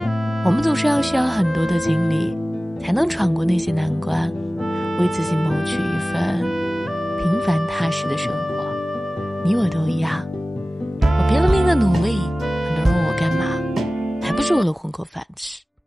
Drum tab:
HH |--------|--------|--------|xxxxxxxx|
SD |--------|--------|--------|--r---r-|
BD |--------|--------|--------|oo--o---|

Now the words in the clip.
我们总是要需要很多的经历，才能闯过那些难关，为自己谋取一份平凡踏实的生活。你我都一样，我拼了命的努力。很多人问我干嘛，还不是为了混口饭吃，